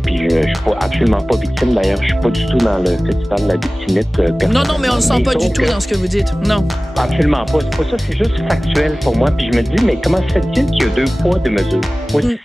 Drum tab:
HH |xxoxxxoxxxoxxxox|xxoxxxoxxxoxx-ox|xxoxxxoxxxoxxxox|xxoxxxoxxxoxx-ox|
CP |----x-------x---|----x-------x---|----x-------x---|----x-------x---|
CG |-o-o---o--------|-o-o---o--------|-o-o---o--------|-o-o---o--------|
BD |o---o---o---o---|o---o---o---o---|o---o---o---o---|o---o---o---o---|

HH |xxoxxxoxxxoxxxox|xxoxxxoxxxoxx-ox|
CP |----x-------x---|----x-------x---|
CG |-o-o---o--------|-o-o---o--------|
BD |o---o---o---o---|o---o---o---o---|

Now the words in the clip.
Puis je, je suis pas absolument pas victime. D'ailleurs, je suis pas du tout dans le festival de la victimite. Euh, non, non, mais on le sent pas du tout dans ce que vous dites. Non. Absolument pas. C'est pas ça. C'est juste factuel pour moi. Puis je me dis, mais comment se fait-il qu'il y a deux poids, deux mesures? Moi, mm.